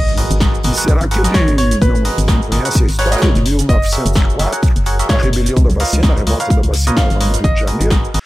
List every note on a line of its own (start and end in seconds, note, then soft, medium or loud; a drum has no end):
0.00 0.22 G#1 loud
0.00 0.11 D#5 medium
0.00 impact medium
0.08 snare soft
0.08 shaker soft
0.17 0.38 F#4 medium
0.17 0.38 G#4 medium
0.17 0.38 A#4 medium
0.17 0.38 B4 medium
0.17 0.38 D#5 medium
0.17 closed hi-hat medium
0.17 open hi-hat loud
0.31 0.58 G#1 loud
0.31 closed hi-hat medium
0.31 shaker medium
0.40 0.58 F#4 medium
0.40 0.58 G#4 medium
0.40 0.58 A#4 medium
0.40 0.58 B4 medium
0.40 0.58 D#5 medium
0.40 kick loud
0.40 snare loud
0.40 closed hi-hat medium
0.40 shaker medium
0.55 shaker soft
0.63 0.72 G#1 medium
0.63 0.76 F#4 medium
0.63 0.76 G#4 medium
0.63 0.76 A#4 medium
0.63 0.76 B4 medium
0.63 0.76 D#5 medium
0.63 closed hi-hat medium
0.63 open hi-hat loud
0.77 0.93 F#4 medium
0.77 0.93 G#4 medium
0.77 0.92 A#4 medium
0.77 0.93 B4 medium
0.77 0.92 F#5 medium
0.77 closed hi-hat medium
0.77 shaker medium
0.88 kick loud
0.88 closed hi-hat medium
0.88 shaker medium
1.01 1.28 G#1 loud
1.01 closed hi-hat soft
1.01 closed hi-hat medium
1.01 shaker soft
1.11 1.22 F#4 medium
1.11 1.22 G#4 medium
1.11 1.22 A#4 medium
1.11 1.22 B4 medium
1.11 1.22 F#5 loud
1.11 closed hi-hat medium
1.11 open hi-hat loud
1.24 1.50 F#4 medium
1.24 1.50 G#4 medium
1.24 1.50 A#4 medium
1.24 1.50 B4 medium
1.24 1.50 D#5 medium
1.24 snare soft
1.24 closed hi-hat medium
1.24 shaker medium
1.34 1.52 C#5 medium
1.34 kick loud
1.34 snare loud
1.34 closed hi-hat medium
1.34 shaker medium
1.48 1.75 G#1 loud
1.48 closed hi-hat medium
1.48 shaker soft
1.58 1.76 C#5 medium
1.58 closed hi-hat medium
1.58 open hi-hat loud
1.71 snare soft
1.71 closed hi-hat medium
1.71 shaker medium
1.82 2.10 G#1 loud
1.82 2.18 B4 medium
1.82 kick loud
1.82 closed hi-hat medium
1.82 shaker medium
1.95 closed hi-hat soft
1.95 shaker soft
2.05 2.25 F#4 medium
2.05 2.25 G#4 medium
2.05 2.25 A#4 medium
2.05 2.25 B4 medium
2.05 2.25 D#5 medium
2.05 open hi-hat loud
2.05 open hi-hat medium
2.18 2.45 G#1 loud
2.18 closed hi-hat medium
2.18 shaker medium
2.28 2.45 F#4 medium
2.28 2.45 G#4 medium
2.28 2.45 A#4 medium
2.28 2.45 B4 medium
2.28 2.45 D#5 medium
2.28 kick loud
2.28 snare loud
2.28 closed hi-hat medium
2.28 shaker medium
2.42 shaker soft
2.52 2.60 G#1 medium
2.52 2.63 F#4 medium
2.52 2.63 G#4 medium
2.52 2.63 A#4 medium
2.52 2.63 B4 medium
2.52 2.63 D#5 medium
2.52 snare soft
2.52 closed hi-hat medium
2.52 open hi-hat loud
2.65 2.80 F#4 medium
2.65 2.80 G#4 medium
2.65 2.80 A#4 medium
2.65 2.80 B4 medium
2.65 2.80 F#5 medium
2.65 closed hi-hat medium
2.65 shaker medium
2.75 kick loud
2.75 closed hi-hat medium
2.75 shaker medium
2.89 3.16 G#1 loud
2.89 closed hi-hat medium
2.89 shaker soft
2.99 3.10 F#4 medium
2.99 3.10 G#4 medium
2.99 3.10 A#4 medium
2.99 3.10 B4 medium
2.99 3.46 C#5 medium
2.99 3.10 F#5 loud
2.99 snare medium
2.99 closed hi-hat medium
2.99 open hi-hat loud
3.05 snare medium
3.05 closed hi-hat medium
3.11 3.37 F#4 medium
3.11 3.37 G#4 medium
3.11 3.37 A#4 medium
3.11 3.37 B4 medium
3.11 3.37 D#5 medium
3.11 snare medium
3.11 closed hi-hat medium
3.11 shaker medium
3.17 snare medium
3.17 closed hi-hat medium
3.22 kick loud
3.22 snare loud
3.22 closed hi-hat medium
3.22 shaker medium
3.35 3.63 F#1 loud
3.35 snare soft
3.35 closed hi-hat medium
3.35 shaker soft
3.46 closed hi-hat medium
3.46 open hi-hat loud
3.59 snare soft
3.59 closed hi-hat medium
3.59 shaker medium
3.69 3.97 F#1 loud
3.69 3.86 D#5 medium
3.69 kick loud
3.69 closed hi-hat loud
3.69 shaker medium
3.83 snare soft
3.83 shaker soft
3.92 4.13 F#4 medium
3.92 4.13 G#4 medium
3.92 4.13 A#4 medium
3.92 4.13 C#5 medium
3.92 4.13 E5 medium
3.92 closed hi-hat medium
3.92 open hi-hat loud
4.06 4.33 F#1 loud
4.06 closed hi-hat medium
4.06 shaker medium
4.15 4.33 F#4 medium
4.15 4.33 G#4 medium
4.15 4.33 A#4 medium
4.15 4.33 C#5 medium
4.15 4.33 E5 medium
4.15 kick loud
4.15 snare loud
4.15 closed hi-hat medium
4.15 shaker medium
4.30 shaker soft
4.39 4.47 F#1 medium
4.39 4.51 F#4 medium
4.39 4.51 G#4 medium
4.39 4.51 A#4 medium
4.39 4.51 C#5 medium
4.39 4.51 E5 medium
4.39 closed hi-hat medium
4.39 open hi-hat loud
4.53 4.68 F#4 medium
4.53 4.68 G#4 medium
4.53 4.68 A#4 medium
4.53 4.68 C#5 medium
4.53 4.68 F#5 medium
4.53 closed hi-hat medium
4.53 shaker medium
4.62 kick loud
4.62 closed hi-hat medium
4.62 shaker medium
4.76 5.03 F#1 loud
4.76 closed hi-hat soft
4.76 closed hi-hat medium
4.76 shaker soft
4.86 4.97 F#4 medium
4.86 4.97 G#4 medium
4.86 4.97 A#4 medium
4.86 4.97 C#5 medium
4.86 4.97 F#5 loud
4.86 closed hi-hat medium
4.86 open hi-hat loud
4.99 5.25 F#4 medium
4.99 5.25 G#4 medium
4.99 5.25 A#4 medium
4.99 5.25 C#5 medium
4.99 5.25 E5 medium
4.99 snare soft
4.99 closed hi-hat medium
4.99 shaker medium
5.09 5.27 C#5 medium
5.09 kick loud
5.09 snare loud
5.09 closed hi-hat loud
5.09 shaker medium
5.23 5.50 F#1 loud
5.23 closed hi-hat soft
5.23 shaker soft
5.33 closed hi-hat medium
5.33 open hi-hat loud
5.46 snare soft
5.46 closed hi-hat medium
5.46 shaker medium
5.56 5.85 C#2 loud
5.56 kick loud
5.56 closed hi-hat medium
5.56 shaker medium
5.70 closed hi-hat soft
5.70 shaker soft
5.80 6.00 F4 medium
5.80 6.00 A#4 medium
5.80 6.00 B4 medium
5.80 6.00 C#5 medium
5.80 6.00 D#5 medium
5.80 5.97 F5 medium
5.80 open hi-hat medium
5.80 open hi-hat loud
5.93 6.20 C#2 loud
5.93 closed hi-hat medium
5.93 shaker medium
6.03 6.20 F4 medium
6.03 6.20 A#4 medium
6.03 6.20 B4 medium
6.03 6.20 C#5 medium
6.03 6.20 D#5 medium
6.03 kick loud
6.03 snare loud
6.03 closed hi-hat medium
6.03 shaker medium
6.17 shaker soft
6.27 6.35 C#2 medium
6.27 6.38 F4 medium
6.27 6.38 A#4 medium
6.27 6.38 B4 medium
6.27 6.38 C#5 medium
6.27 6.38 D#5 medium
6.27 snare soft
6.27 closed hi-hat medium
6.27 open hi-hat loud
6.40 6.55 F4 medium
6.40 6.55 A#4 medium
6.40 6.55 B4 medium
6.40 6.55 C#5 medium
6.40 6.56 F5 medium
6.40 6.55 F5 medium
6.40 closed hi-hat medium
6.40 shaker medium
6.50 kick loud
6.50 closed hi-hat medium
6.50 shaker medium
6.63 6.91 C#2 loud
6.63 closed hi-hat medium
6.63 shaker soft
6.74 closed hi-hat medium
6.74 open hi-hat loud
6.87 7.02 F4 medium
6.87 7.02 A#4 medium
6.87 7.02 B4 medium
6.87 7.02 C#5 medium
6.87 7.02 D#5 loud
6.87 closed hi-hat medium
6.87 shaker medium
6.97 7.49 F5 medium
6.97 kick loud
6.97 snare loud
6.97 closed hi-hat loud
6.97 shaker medium
7.10 7.38 G#1 medium
7.10 snare soft
7.10 closed hi-hat medium
7.10 shaker soft
7.20 7.37 F4 medium
7.20 7.37 A#4 medium
7.20 7.37 B4 medium
7.20 7.37 C#5 medium
7.20 7.37 D#5 medium
7.20 closed hi-hat medium
7.20 open hi-hat loud
7.34 snare soft
7.34 closed hi-hat medium
7.34 shaker medium
7.44 7.72 G#1 loud
7.44 7.61 D#5 medium
7.44 kick loud
7.44 closed hi-hat medium
7.44 shaker medium
7.57 snare soft
7.57 shaker soft
7.67 7.88 F#4 medium
7.67 7.88 G#4 medium
7.67 7.88 A#4 medium
7.67 7.88 B4 medium
7.67 7.88 D#5 medium
7.67 closed hi-hat medium
7.67 open hi-hat loud
7.81 8.08 G#1 loud
7.81 closed hi-hat medium
7.81 shaker medium
7.90 8.08 F#4 medium
7.90 8.08 G#4 medium
7.90 8.08 A#4 medium
7.90 8.08 B4 medium
7.90 8.08 D#5 medium
7.90 kick loud
7.90 snare loud
7.90 closed hi-hat medium
7.90 shaker medium
8.05 shaker soft
8.14 8.20 G#1 medium
8.14 8.20 F#4 medium
8.14 8.20 G#4 medium
8.14 8.20 A#4 medium
8.14 8.20 B4 medium
8.14 8.20 D#5 medium
8.14 closed hi-hat medium
8.14 open hi-hat loud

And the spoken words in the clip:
Né? E será que ele não, não conhece a história de 1904, a rebelião da vacina, a revolta da vacina lá no Rio de Janeiro,